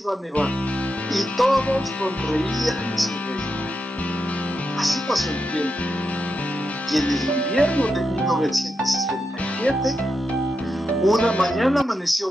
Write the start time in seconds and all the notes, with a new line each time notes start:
0.36 C2 G3
0.67 C4
0.97 A2 G3
1.27 G3
1.57 A1 C4
1.88 G3
2.17 C2 G3
2.48 C4
2.78 A2 G3
3.08 G3
3.38 A1 C4
3.68 G3
3.98 F2 G3
4.29 C4
4.58 D3 G3
4.89 C4
5.18 D2 F4
5.49 C4
5.78 F2 G3
6.09 C4
6.38 D3 G3
6.69 C4
6.99 D2 F4
7.28 C4 D5
7.58 C2 G3 C4 E4 E5
7.88 C2 G3 C4 E5
8.18 C3 G3 C4 G5
8.49 G3 C4
8.79 G3 C4 A5
8.94 G5
9.09 G3 C4 A5
9.38 G2 G3 C4 E4
9.68 C2 G3 C4 G5
9.98 C2 G3 C4 E5
10.29 G3 C4 G5
10.59 E2 G3 C4
10.89 G3 C4 D5
11.19 F2 F3 C4 F4 E5
11.42 F5
11.49 F2 F3 C4 E5